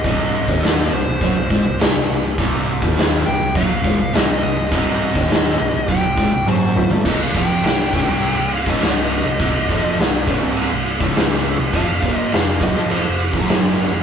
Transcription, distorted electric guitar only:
X:1
M:4/4
L:1/16
Q:1/4=103
K:Cm
V:1 name="Distorted electric guitar" clef=bass
[C,,C,]3 [E,,E,]3 C,, C,, [^F,,^F,] C,, [A,,A,] C,, [C,,C,] C,, C,,2 | [C,,C,]3 [E,,E,]3 C,, C,, [^F,,^F,] C,, [A,,A,] C,, [C,,C,] C,, C,,2 | [C,,C,]3 [E,,E,]3 C,, C,, [^F,,^F,] C,, [A,,A,] C,, [F,,F,]3 [G,,G,] | [C,,C,] C,, [F,,F,]2 C,,2 [_D,,_D,] [C,,C,]2 C,,2 [D,,D,]4 C,, |
[C,,C,] C,, [F,,F,]2 C,,2 [_D,,_D,] [C,,C,]2 C,,2 [D,,D,]4 C,, | [F,,F,] F,, [B,,B,]2 F,,2 [_G,,_G,] [F,,F,]2 F,,2 [G,,G,]4 F,, |]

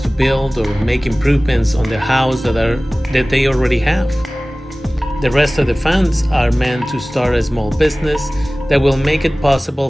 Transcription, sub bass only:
X:1
M:4/4
L:1/16
Q:"Swing 16ths" 1/4=100
K:C
V:1 name="Sub bass" clef=bass
D,,,6- D,,, A,,,4- A,,, z4 | D,,,6- D,,, A,,,4- A,,, z4 | D,,,6- D,,, A,,,4- A,,, z4 | D,,,6- D,,, A,,, D,,,8 |]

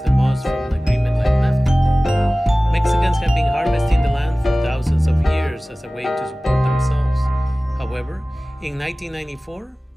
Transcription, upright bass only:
X:1
M:4/4
L:1/16
Q:"Swing 16ths" 1/4=75
K:Cdor
V:1 name="Upright bass" clef=bass
C,, z D,, E,, B,,,2 C,,2 F,,,2 G,,, z A,,,4 | B,,, z A,,, B,,, B,,,2 B,,,2 E,,2 E,, z4 z | C,,16 |]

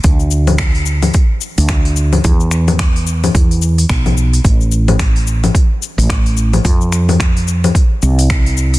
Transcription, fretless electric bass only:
X:1
M:4/4
L:1/16
Q:"Swing 16ths" 1/4=109
K:Ephr
V:1 name="Fretless electric bass" clef=bass
D,,6- D,, z4 D,,4 z | E,,6- E,, z E,,3 z B,,,3 z | A,,,6- A,,, z4 A,,,4 z | F,,6- F,, z3 C,,4- C,, z |]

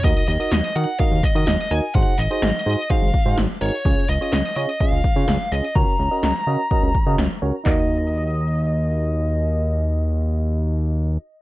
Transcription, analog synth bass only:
X:1
M:4/4
L:1/16
Q:1/4=126
K:Ebm
V:1 name="Analog synth bass" clef=bass
E,, z E,, z E,, z E, z2 E,, z E, E,, z E,, z | A,,, z A,,, z A,,, z A,, z2 A,,, z A,, A,,, z A,,, z | D,, z D,, z D,, z D, z2 D,, z D, D,, z D,, z | D,, z D,, z D,, z D, z2 D,, z D, D,, z D,, z |
E,,16- | E,,16 |]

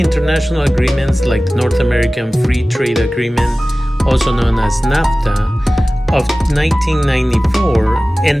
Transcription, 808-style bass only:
X:1
M:4/4
L:1/16
Q:1/4=144
K:Ebm
V:1 name="808-style bass" clef=bass
=B,,,4 _B,,, =B,,, B,,, B,,,3 B,,,3 ^F,,3 | =B,,,4 z2 =B,, ^D,,2 B,, z6 | E,,,6 E,,, E,,,3 E,,,6 | E,,,4 B,, E,,, E,,, E,,,3 B,,,3 E,,,2 E,, |
=B,,,4 _B,,, =B,,, B,,, B,,,3 B,,,3 ^F,,3 |]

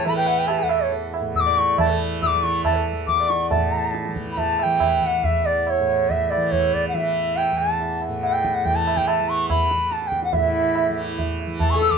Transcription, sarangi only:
X:1
M:4/4
L:1/16
Q:1/4=140
K:none
V:1 name="Sarangi"
A B3 G A4 z4 d3- | d A2 z2 d4 A2 z2 d3- | d z12 z3 | z16 |
z16 | z16 | z E6 z6 A3 |]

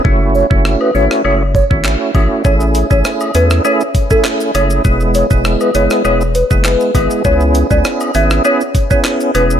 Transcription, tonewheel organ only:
X:1
M:4/4
L:1/16
Q:1/4=100
K:F#m
V:1 name="Tonewheel organ"
[A,CEF]3 [A,CEF]3 [A,CEF]2 [A,CEF] z2 [A,CEF]3 [A,CEF]2 | [A,CEG]3 [A,CEG]3 [A,CEG]2 [A,CEG] z2 [A,CEG]3 [A,CEG]2 | [G,B,EG]3 [G,B,EG]3 [G,B,EG]2 [G,B,EG] z2 [G,B,EG]3 [G,B,EG]2 | [B,CEG]3 [B,CEG]3 [B,CEG]2 [B,CEG] z2 [B,CEG]3 [B,CEG]2 |]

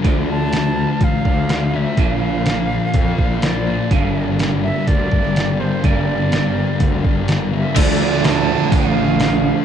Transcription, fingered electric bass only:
X:1
M:4/4
L:1/8
Q:1/4=124
K:Dm
V:1 name="Fingered electric bass" clef=bass
D,,4 A,,, D,,3 | B,,,4 F,, B,,,3 | G,,,4 D,, G,,,3 | G,,,4 D,, G,,,3 |
D,,4 A,,,4 |]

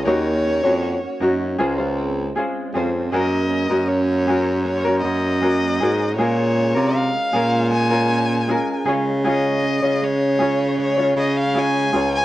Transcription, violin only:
X:1
M:4/4
L:1/16
Q:1/4=78
K:Gblyd
V:1 name="Violin"
d6 z8 z2 | e4 d4 d2 e6 | d4 f4 a6 z2 | e4 d4 d2 e f a3 a |]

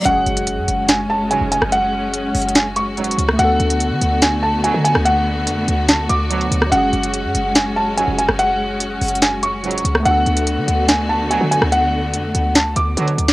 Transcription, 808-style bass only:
X:1
M:4/4
L:1/16
Q:1/4=144
K:F#m
V:1 name="808-style bass" clef=bass
F,,,2 F,,,3 F,, F,,,6- F,,, ^E,,,2 F,,,- | F,,,6 F,,,8 C,,2 | D,,2 D,,3 D, D,,6- D,, D,2 D,,- | D,,4 ^E,,2 D,,4 D,,4 D,,2 |
F,,,2 F,,,3 F,, F,,,6- F,,, ^E,,,2 F,,,- | F,,,6 F,,,8 C,,2 | D,,2 D,,3 D, D,,6- D,, D,2 D,,- | D,,4 ^E,,2 D,,4 D,,2 D,2 D,,2 |]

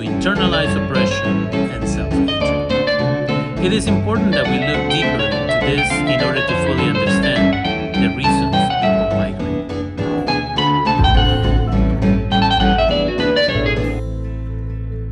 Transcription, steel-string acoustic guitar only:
X:1
M:4/4
L:1/8
Q:"Swing" 1/4=206
K:Amix
V:1 name="Steel-string acoustic guitar"
[E,G,CEA] z [E,G,CEA] z [E,G,CEA] z [E,G,CEA] z | [E,G,CEA] z [E,G,CEA] z [E,G,CEA] z [E,G,CEA] z | [D,A,=CFA] z [D,A,CFA] z [D,A,CFA] z [D,A,CFA] z | [E,G,CEA] z [E,G,CEA] z [E,G,CEA] z [E,G,CEA] z |
[D,A,=CFA] z [D,A,CFA] z [D,A,CFA] z [D,A,CFA] z | [D,=F,=CDA] z [D,F,CDA] z [D,F,CDA] z [D,F,CDA] z | [E,G,CEA] z [E,G,CEA] z [E,G,CEA] z [E,G,CEA] z | [E,G,CEA] z [E,G,CEA] z [E,G,CEA] z [E,G,CEA] z |
[E,B,D^G] z [E,B,DG] z [E,B,DG] z [E,B,DG] z | [D,A,=CFA] z [D,A,CFA] z [D,A,CFA] z [D,A,CFA] z | [E,G,CEA] z [E,G,CEA] z [E,G,CEA] z [E,G,CEA] z | [E,B,D^G] z [E,B,DG] z [E,B,DG] z [E,B,DG] z |]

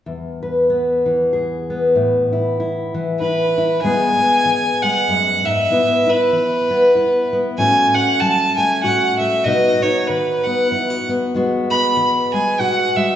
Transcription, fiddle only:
X:1
M:3/4
L:1/8
Q:"Swing" 1/4=96
K:E
V:1 name="Fiddle"
z6 | z4 B2 | g3 f2 e- | e B4 z |
g f a g f e | d c B f2 z | z b2 g f e |]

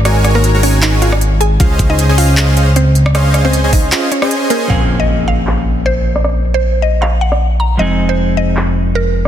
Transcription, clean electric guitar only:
X:1
M:4/4
L:1/8
Q:"Swing 16ths" 1/4=155
K:Bbm
V:1 name="Clean electric guitar"
z8 | z8 | z8 | [F,B,CDA]8- |
[F,B,CDA]8 | [F,A,CEA]8 |]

